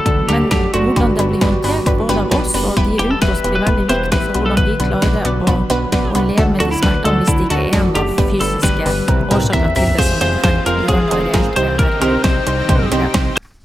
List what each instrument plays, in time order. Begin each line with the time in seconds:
Already playing: lead electric guitar A4
0.06 analog synth bass D2, synth pluck A3 D4 F#4 A4, kick, closed hi-hat
0.17 handpan F#3
0.28 analog synth bass D2, handpan A3, synth pluck A3 D4 F#4 A4, lead electric guitar G4, closed hi-hat
0.51 analog synth bass F#2, synth pluck A3 D4 F#4 A4, lead electric guitar G4, handpan D5, kick, snare, closed hi-hat
0.62 handpan F#4
0.74 analog synth bass F#1, handpan A3, synth pluck A3 D4 F#4 C5, lead electric guitar F#4, closed hi-hat
0.85 handpan F#3
0.96 analog synth bass G1, handpan D3, synth pluck B3 D4 G4 B4, kick, closed hi-hat
1.07 handpan G3
1.19 analog synth bass G1, synth pluck B3 D4 G4 B4, closed hi-hat
1.41 analog synth bass G1, synth pluck B3 D4 G4 B4, handpan D5, kick, snare, closed hi-hat
1.53 handpan G4
1.64 analog synth bass G1, handpan B3, synth pluck B3 D4 G4 B4, open hi-hat
1.75 handpan G3
1.86 analog synth bass G1, synth pluck B3 D4 G4 B4, kick, closed hi-hat
1.98 handpan G3
2.09 analog synth bass G1, handpan B3, synth pluck B3 D4 G4 B4, closed hi-hat
2.31 analog synth bass B1, synth pluck B3 D4 G4 B4, handpan D5, kick, snare, closed hi-hat
2.43 handpan G4
2.54 analog synth bass F#1, handpan B3, synth pluck B3 D4 G4 B4, open hi-hat
2.65 handpan G3
2.77 analog synth bass E1, handpan E3, synth pluck B3 E4 G4 B4, kick, closed hi-hat
2.88 handpan G3
2.99 analog synth bass E1, synth pluck B3 E4 G4 B4, lead electric guitar G4, closed hi-hat
3.10 lead electric guitar A4
3.22 analog synth bass E1, synth pluck B3 E4 G4 B4, lead electric guitar B4, handpan E5, kick, snare, closed hi-hat
3.33 handpan G4
3.44 analog synth bass E1, handpan B3, synth pluck B3 E4 G4 B4, closed hi-hat
3.55 handpan G3, lead electric guitar B4
3.67 analog synth bass E1, synth pluck B3 E4 G4 B4, kick, closed hi-hat
3.78 handpan G3
3.89 analog synth bass E1, handpan B3, synth pluck B3 E4 G4 B4, lead electric guitar C5, closed hi-hat
4.12 analog synth bass A1, synth pluck B3 E4 G4 B4, lead electric guitar B4, handpan E5, kick, snare, closed hi-hat
4.23 handpan G4
4.34 analog synth bass B1, handpan B3, synth pluck B3 D4 F#4 B4, closed hi-hat
4.46 handpan F#3, lead electric guitar A4
4.57 handpan D3, lead electric guitar B4, kick, closed hi-hat
4.68 handpan F#3
4.80 analog synth bass B1, synth pluck B3 D4 F#4 B4, closed hi-hat
5.02 analog synth bass B1, synth pluck B3 D4 F#4 B4, handpan D5, kick, snare, closed hi-hat
5.13 handpan F#4
5.25 analog synth bass B1, handpan B3, synth pluck B3 D4 F#4 D5, closed hi-hat
5.36 handpan F#3
5.47 analog synth bass B1, synth pluck B3 D4 F#4 B4, kick, closed hi-hat
5.59 handpan F#3
5.70 analog synth bass B1, handpan B3, synth pluck B3 D4 F#4 B4, closed hi-hat
5.92 analog synth bass B1, synth pluck B3 D4 F#4 B4, handpan D5, kick, snare, closed hi-hat
6.04 handpan F#4
6.15 analog synth bass C2, handpan B3, synth pluck B3 D4 F#4 B4, closed hi-hat
6.26 handpan F#3
6.38 analog synth bass D2, handpan D3, synth pluck A3 D4 F#4 A4, kick, closed hi-hat
6.49 handpan F#3
6.60 analog synth bass D2, synth pluck A3 D4 F#4 A4, lead electric guitar F#4, closed hi-hat
6.71 lead electric guitar E4
6.82 analog synth bass D2, synth pluck A3 D4 F#4 A4, lead electric guitar B4, handpan D5, kick, snare, closed hi-hat
6.94 handpan F#4
7.05 analog synth bass D2, handpan A3, synth pluck A3 D4 F#4 A4, lead electric guitar A4, closed hi-hat
7.17 handpan F#3
7.27 analog synth bass D2, synth pluck A3 D4 F#4 A4, lead electric guitar E4, kick, closed hi-hat
7.39 handpan F#3
7.50 analog synth bass D2, handpan A3, synth pluck A3 D4 F#4 A4, lead electric guitar F#4, closed hi-hat
7.73 analog synth bass F#2, synth pluck A3 D4 F#4 A4, handpan D5, kick, snare, closed hi-hat
7.84 handpan F#4
7.95 analog synth bass F#1, handpan A3, synth pluck A3 D4 F#4 A4, lead electric guitar G4, closed hi-hat
8.07 handpan F#3
8.18 analog synth bass G1, handpan D3, synth pluck B3 D4 G4 B4, kick, closed hi-hat
8.29 handpan G3
8.40 analog synth bass G1, synth pluck B3 D4 G4 B4, lead electric guitar A4, closed hi-hat
8.63 analog synth bass G1, synth pluck B3 D4 G4 B4, lead electric guitar B4, handpan D5, kick, snare, closed hi-hat
8.74 handpan G4
8.86 analog synth bass G1, handpan B3, synth pluck B3 D4 G4 B4, open hi-hat
8.97 handpan G3
9.08 analog synth bass C2, synth pluck C4 E4 G4 A#4, kick, closed hi-hat, high tom
9.20 handpan A#3, high tom
9.31 analog synth bass C2, handpan C4, synth pluck C4 E4 G4 A#4, closed hi-hat, mid tom
9.42 mid tom
9.53 analog synth bass E2, synth pluck C4 E4 G4 A#4, handpan E5, lead electric guitar E5, kick, closed hi-hat, mid tom
9.65 handpan G4, mid tom
9.76 analog synth bass G1, synth pluck C4 E4 G4 A#4, handpan C4, lead electric guitar E5, floor tom, open hi-hat
9.87 handpan A#3, floor tom
9.98 analog synth bass F1, analog synth pad G#3 C4 F4, synth pluck G#3 C4 F4 G#4 C5, lead electric guitar C5, kick, closed hi-hat, crash
10.21 analog synth bass F1, synth pluck G#3 C4 F4 G#4 C5, lead electric guitar C5, closed hi-hat
10.44 analog synth bass F1, synth pluck G#3 C4 F4 G#4 C5, lead electric guitar C5, kick, snare, closed hi-hat
10.66 analog synth bass F1, synth pluck G#3 C4 F4 G#4 C5, lead electric guitar A#4, closed hi-hat
10.88 analog synth bass F1, synth pluck G#3 C4 F4 G#4 C5, lead electric guitar G#4, kick, closed hi-hat
11.11 analog synth bass F1, synth pluck G#3 C4 F4 G#4 C5, closed hi-hat
11.34 analog synth bass G#1, synth pluck G#3 C4 F4 G#4 A#4, kick, snare, closed hi-hat
11.56 analog synth bass C2, analog synth pad C3 D#4 G4, synth pluck G3 C4 D#4 G4 C5, lead electric guitar C5, closed hi-hat
11.79 lead electric guitar A#4, kick, closed hi-hat
12.01 analog synth bass C2, synth pluck G3 C4 D#4 G4 C5, lead electric guitar A#4, closed hi-hat
12.24 analog synth bass C2, synth pluck G3 C4 D#4 G4 C5, lead electric guitar C5, kick, snare, closed hi-hat
12.47 analog synth bass C2, synth pluck G3 C4 D#4 G4 C5, closed hi-hat
12.69 analog synth bass C2, synth pluck G3 C4 D#4 G4 C5, kick, closed hi-hat
12.92 analog synth bass C2, synth pluck G3 C4 D#4 G4 C5, closed hi-hat
13.14 analog synth bass C2, synth pluck G3 C4 D#4 G4 C5, kick, snare, closed hi-hat